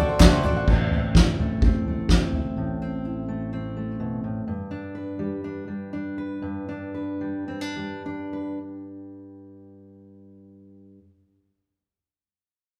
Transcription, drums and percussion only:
0.20 kick, snare, clap, floor tom
0.44 floor tom
0.68 kick, floor tom, crash
0.91 floor tom
1.15 kick, snare, floor tom
1.39 floor tom
1.62 kick, floor tom
1.86 floor tom
2.09 kick, snare, floor tom
2.32 floor tom

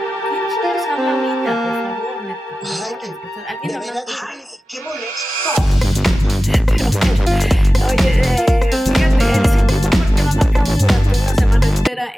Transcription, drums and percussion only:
5.57 kick, closed hi-hat, crash, shaker
5.71 closed hi-hat, shaker
5.81 cross-stick, open hi-hat
5.95 closed hi-hat, shaker
6.06 kick, snare, closed hi-hat, shaker
6.20 shaker
6.30 open hi-hat
6.44 closed hi-hat, shaker
6.54 kick, closed hi-hat, shaker
6.68 cross-stick, shaker
6.78 open hi-hat
6.92 closed hi-hat, shaker
7.02 kick, snare, closed hi-hat, shaker
7.16 shaker
7.27 open hi-hat
7.41 closed hi-hat, shaker
7.51 kick, closed hi-hat, shaker
7.65 closed hi-hat, shaker
7.75 cross-stick, open hi-hat
7.89 closed hi-hat, shaker
7.99 kick, snare, closed hi-hat, shaker
8.13 shaker
8.23 open hi-hat
8.37 closed hi-hat, shaker
8.48 kick, closed hi-hat, shaker
8.62 cross-stick, shaker
8.72 open hi-hat
8.86 closed hi-hat, shaker
8.96 kick, snare, closed hi-hat, shaker
9.10 shaker
9.20 open hi-hat
9.34 closed hi-hat, shaker
9.44 kick, closed hi-hat, shaker
9.58 closed hi-hat, shaker
9.69 cross-stick, open hi-hat
9.83 closed hi-hat, shaker
9.93 kick, snare, closed hi-hat, shaker
10.07 shaker
10.17 open hi-hat
10.31 closed hi-hat, shaker
10.41 kick, closed hi-hat, shaker
10.55 cross-stick, shaker
10.65 open hi-hat
10.79 closed hi-hat, shaker
10.90 kick, snare, closed hi-hat, shaker
11.04 shaker
11.14 open hi-hat
11.28 closed hi-hat, shaker
11.38 kick, closed hi-hat, shaker
11.52 closed hi-hat, shaker
11.62 cross-stick, open hi-hat
11.76 closed hi-hat, shaker

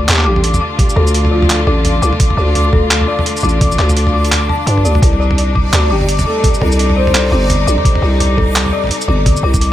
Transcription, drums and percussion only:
0.08 clap, closed hi-hat, mid tom
0.11 clap
0.13 clap
0.16 clap
0.19 clap
0.21 clap
0.22 clap
0.24 clap
0.36 mid tom
0.44 closed hi-hat
0.54 mid tom, shaker
0.79 kick, closed hi-hat, mid tom
0.89 shaker
0.97 mid tom
1.07 shaker
1.14 closed hi-hat
1.25 mid tom
1.42 mid tom
1.50 clap, closed hi-hat
1.67 mid tom
1.85 closed hi-hat, mid tom
2.02 shaker
2.13 mid tom
2.20 kick, closed hi-hat
2.30 mid tom
2.55 closed hi-hat, mid tom
2.73 kick, mid tom
2.91 clap, closed hi-hat
3.01 mid tom
3.19 mid tom
3.26 closed hi-hat
3.36 shaker
3.40 mid tom, shaker
3.49 shaker
3.61 kick, closed hi-hat, mid tom
3.72 shaker
3.79 clap
3.89 mid tom, shaker
3.97 closed hi-hat
4.07 mid tom
4.25 closed hi-hat
4.32 clap, closed hi-hat, mid tom
4.49 mid tom
4.67 closed hi-hat
4.78 mid tom
4.85 shaker
4.95 mid tom
5.02 kick, closed hi-hat
5.13 mid tom
5.31 mid tom
5.38 closed hi-hat
5.55 kick, mid tom
5.73 clap, closed hi-hat, mid tom
6.01 mid tom
6.09 closed hi-hat
6.19 mid tom, shaker
6.44 kick, closed hi-hat, mid tom
6.54 shaker
6.62 mid tom
6.72 shaker
6.79 closed hi-hat
6.90 mid tom
7.07 mid tom
7.15 clap, closed hi-hat
7.32 mid tom
7.50 closed hi-hat, mid tom
7.68 shaker
7.78 mid tom
7.85 kick, closed hi-hat
7.95 mid tom
8.20 closed hi-hat, mid tom
8.38 kick, mid tom
8.56 clap, closed hi-hat
8.66 mid tom
8.84 mid tom
8.85 mid tom
8.87 mid tom
8.89 closed hi-hat, mid tom
9.01 shaker
9.09 mid tom
9.26 kick, closed hi-hat, mid tom
9.36 shaker
9.54 kick, mid tom, shaker
9.61 closed hi-hat

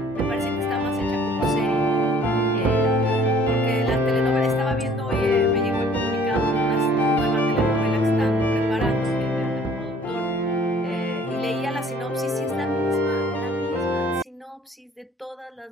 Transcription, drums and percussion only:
0.19 frame drum
0.81 frame drum
1.01 frame drum
1.42 frame drum
2.04 frame drum
2.24 frame drum
2.65 frame drum
3.26 frame drum
3.47 frame drum
3.88 frame drum
4.50 frame drum
4.71 frame drum
5.12 frame drum
5.74 frame drum
5.95 frame drum
6.36 frame drum
6.97 frame drum
7.18 frame drum
7.58 frame drum
8.20 frame drum
8.40 frame drum
8.81 frame drum
9.44 frame drum
9.65 frame drum

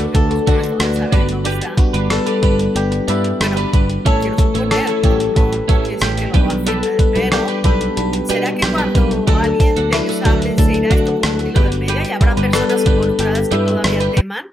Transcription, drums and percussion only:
0.15 kick, closed hi-hat
0.31 closed hi-hat
0.47 kick, closed hi-hat
0.63 closed hi-hat
0.80 cross-stick, closed hi-hat
0.96 closed hi-hat
1.12 kick, closed hi-hat
1.29 closed hi-hat
1.45 closed hi-hat
1.61 closed hi-hat
1.77 kick, closed hi-hat
1.94 closed hi-hat
2.10 cross-stick, closed hi-hat
2.27 closed hi-hat
2.43 kick, closed hi-hat
2.59 closed hi-hat
2.76 closed hi-hat
2.92 closed hi-hat
3.08 closed hi-hat
3.24 closed hi-hat
3.41 cross-stick, closed hi-hat
3.57 closed hi-hat
3.73 kick, closed hi-hat
3.90 closed hi-hat
4.06 kick, closed hi-hat
4.22 closed hi-hat
4.38 kick, closed hi-hat
4.55 closed hi-hat
4.71 cross-stick, closed hi-hat
4.87 closed hi-hat
5.04 kick, closed hi-hat
5.20 closed hi-hat
5.36 kick, closed hi-hat
5.53 closed hi-hat
5.69 kick, closed hi-hat
5.85 closed hi-hat
6.01 cross-stick, closed hi-hat
6.18 closed hi-hat
6.34 kick, closed hi-hat
6.50 closed hi-hat
6.67 closed hi-hat
6.83 closed hi-hat
6.99 kick, closed hi-hat
7.16 closed hi-hat
7.32 cross-stick, closed hi-hat
7.48 closed hi-hat
7.64 kick, closed hi-hat
7.81 closed hi-hat
7.97 closed hi-hat
8.13 closed hi-hat
8.30 closed hi-hat
8.46 closed hi-hat
8.62 cross-stick, closed hi-hat
8.78 closed hi-hat
8.95 kick, closed hi-hat
9.11 closed hi-hat
9.28 kick, closed hi-hat
9.44 closed hi-hat
9.60 kick, closed hi-hat
9.77 closed hi-hat
9.93 cross-stick, closed hi-hat
10.09 closed hi-hat
10.25 kick, closed hi-hat
10.42 closed hi-hat
10.58 kick, closed hi-hat
10.74 closed hi-hat
10.91 kick, closed hi-hat
11.07 closed hi-hat
11.23 cross-stick, closed hi-hat
11.39 closed hi-hat
11.56 kick, closed hi-hat
11.72 closed hi-hat
11.88 closed hi-hat
12.05 closed hi-hat
12.21 kick, closed hi-hat
12.37 closed hi-hat
12.53 cross-stick, closed hi-hat
12.70 closed hi-hat
12.86 kick, closed hi-hat
13.03 closed hi-hat
13.19 closed hi-hat
13.35 closed hi-hat
13.52 closed hi-hat
13.68 closed hi-hat
13.84 cross-stick, closed hi-hat
14.00 closed hi-hat
14.17 kick, closed hi-hat

